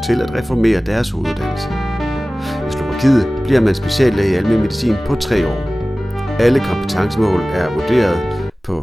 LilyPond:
<<
  \new Staff \with { instrumentName = "Trombone" } { \time 4/4 \key g \minor \tempo 4 = 198 r1 | d'8 fis'8 g'8 g'4 d'4 c'8~ | c'8 d'2. r8 | r1 |
r1 | g'8 d'4 g'4 fis'8 g'8 a'8~ | a'4 bes'8 a'2 r8 | }
  \new Staff \with { instrumentName = "Grand piano" } { \time 4/4 \key g \minor fis''2. r4 | r8 <d d' d''>4 <g g' bes'>4 <d d' d''>8 <g g' bes'>4 | <d d' d''>8 <fis fis' a'>4 <d d' d''>4 <fis fis' a'>4 <g g' bes'>8~ | <g g' bes'>8 <d d' d''>4 <g g' bes'>4 <d d' d''>8 <g g' bes'>4 |
<d d' d''>8 <fis fis' a'>4 <d d' d''>4 <fis fis' a'>4 <g g' bes'>8~ | <g g' bes'>8 <d d' d''>4 <g g' bes'>4 <d d' d''>8 <g g' bes'>4 | <d d' d''>8 <fis fis' a'>4 <d d' d''>4 <fis fis' a'>4 <g g' bes'>8 | }
  \new Staff \with { instrumentName = "Grand piano" } { \time 4/4 \key g \minor r8 <fis a c'>8 r2. | r1 | r1 | r1 |
r1 | r1 | r1 | }
  \new Staff \with { instrumentName = "Fingered electric bass" } { \clef bass \time 4/4 \key g \minor d,4. a,,4. g,,4~ | g,,4. bes,,4. d,4~ | d,4. d,4. g,,4~ | g,,4. d,4. d,4~ |
d,4. a,,4. g,,4~ | g,,4. g,4. d,4~ | d,4. d,4. g,,4 | }
>>